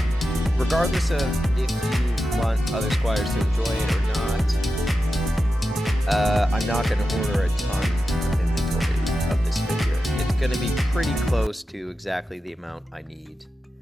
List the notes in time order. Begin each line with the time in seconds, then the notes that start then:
Already playing: F#3 A3 D#4 B4 A5
0.00 D#4 F#4
0.11 shaker
0.20 E1 E3 B3 D4 E4 G4 D5 G5, open hi-hat, tambourine, high conga
0.35 E1, tambourine, shaker
0.45 E2 E3 B3 D4 G4, kick, tambourine, shaker
0.58 E3 B3 D4 G4, shaker
0.70 E1, open hi-hat, tambourine, low conga
0.84 E1 E3 B3 D4 A4, tambourine, shaker
0.94 E2 E3 B3 D4, kick, clap, shaker
1.08 E3 B3 D4 E4, high conga, shaker
1.18 E1 E3 B3 D4 G4, open hi-hat, tambourine, low conga
1.32 E1 B3 D4 G4, tambourine, shaker
1.43 A1 E3 A3 C4 G4 A4 G5, kick, tambourine, shaker
1.58 shaker
1.69 A2, open hi-hat, tambourine
1.81 A2 A3 C4 G4 A4, tambourine, high conga, shaker
1.93 A1 E3 A3 C4 G4, kick, clap, shaker
2.07 shaker
2.17 D2 D3 A3 C4 D4 F#4 C5 F#5, open hi-hat, tambourine, high conga
2.31 A1 F#4, tambourine, shaker
2.42 D2 A3 C4 F#4, kick, tambourine, shaker
2.55 D3 A3 C4 F#4, shaker
2.67 A1, open hi-hat, tambourine, high conga, low conga
2.80 A1 D3 A3 C4 A4, tambourine, shaker
2.91 D2 A3 C4 F#4, kick, clap, shaker
3.04 D3 A3 C4 E4 F#4, shaker
3.15 D#2 D#3 F#3 A3 B3 D#4 F#4 B4 A5, open hi-hat, tambourine, high conga, low conga
3.29 B1 A3 D#4 F#4, tambourine, shaker
3.40 F#3 A3 B3 D#4 F#4, kick, tambourine, shaker
3.55 shaker
3.65 B1, open hi-hat, tambourine, low conga
3.78 B1 A3 D#4 F#4, tambourine, high conga, shaker
3.89 D#2 D#3 F#3 A3 B3 F#4, kick, clap, shaker
4.03 A3 D#4 F#4 A4, shaker
4.14 E1 E3 B3 D4 E4 G4 A4 D5 G5, open hi-hat, tambourine, high conga
4.28 E1, tambourine, shaker
4.38 E2 E3 B3 D4 G4, kick, tambourine, shaker
4.52 E3 B3 D4 G4, shaker
4.63 E1, open hi-hat, tambourine, low conga
4.77 E1 E3 B3 D4 A4, tambourine, shaker
4.88 E2 E3 B3 D4 G4, kick, clap, shaker
5.02 high conga, shaker
5.12 E1 E3 B3 D4 G4, open hi-hat, tambourine, low conga
5.26 E1 B3 D4 G4, tambourine, shaker
5.37 A1 E3 A3 C4 G4 A4, kick, shaker
5.52 shaker
5.62 A2, open hi-hat, tambourine
5.75 A2 A3 C4 G4 A4, tambourine, high conga, shaker
5.86 A1 E3 A3 C4 G4, kick, clap, shaker
5.99 A3 C4 G4, shaker
6.10 D2 D3 A3 C4 D4 F#4 C5 F#5, open hi-hat, tambourine, high conga
6.25 A1, tambourine, shaker
6.35 D2 A3 C4 F#4, kick, tambourine, shaker
6.49 D3 A3 C4 F#4, shaker
6.60 A1, open hi-hat, tambourine, high conga, low conga
6.74 A1 D3 A3 C4 A4, tambourine, shaker
6.85 D2 A3 C4 F#4, kick, clap, tambourine, shaker
6.98 D3 A3 C4 E4, shaker
7.09 D#2 D#3 F#3 A3 B3 D#4 F#4 B4 A5, open hi-hat, tambourine, high conga, low conga
7.23 B1 A3 D#4 F#4, tambourine, shaker
7.34 D#2 D#3 F#3 A3 B3 D#4 F#4, kick, tambourine, shaker
7.49 shaker
7.59 B1, open hi-hat, tambourine, low conga
7.72 B1 A3 D#4 F#4, tambourine, high conga, shaker
7.83 D#2 D#3 F#3 A3 B3 D#4 F#4, kick, clap, tambourine, shaker
7.97 shaker
8.07 E1 E3 B3 D4 E4 G4 D5 G5, open hi-hat, tambourine, high conga
8.21 E1, tambourine, shaker
8.32 E2 E3 B3 D4 G4, kick, tambourine, shaker
8.45 E3 B3 D4 G4, shaker
8.57 E1, open hi-hat, tambourine, low conga
8.71 E1 E3 B3 D4 A4, tambourine, shaker
8.81 E2 E3 B3 D4 G4, kick, clap, shaker
8.95 E3 B3 D4 E4, high conga, shaker
9.05 E1 E3 B3 D4 G4, open hi-hat, tambourine, low conga
9.19 E1 B3 D4 G4, tambourine, shaker
9.30 A1 E3 A3 C4 G4 A4, kick, tambourine, shaker
9.45 shaker
9.56 A2, open hi-hat, tambourine
9.68 A2 A3 C4 G4 A4, tambourine, high conga, shaker
9.80 A1 E3 A3 C4 G4, kick, clap, shaker
9.93 A3 C4 G4, shaker
10.04 D2 D3 A3 C4 D4 F#4 C5 F#5, open hi-hat, tambourine, high conga
10.18 A1 F#4, tambourine, shaker
10.29 D2 A3 C4 F#4, kick, tambourine, shaker
10.42 D3 A3 C4 F#4, shaker
10.54 A1, open hi-hat, tambourine, high conga, low conga
10.67 A1 D3 A3 C4 A4, tambourine, shaker
10.78 D2 A3 C4 F#4, kick, clap, shaker
10.92 D3 A3 C4 E4, shaker
11.02 D#2 D#3 F#3 A3 B3 D#4 F#4 B4 A5, open hi-hat, tambourine, high conga, low conga
11.16 B1 A3 D#4 F#4, tambourine, shaker
11.27 D#2 D#3 F#3 A3 B3 D#4 F#4, kick, tambourine, shaker
11.42 shaker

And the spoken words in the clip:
regardless of if you want other squires to enjoy it or not. Uh, I'm not going to order a ton of inventory of this figure. It's going to be pretty close to exactly the amount I need.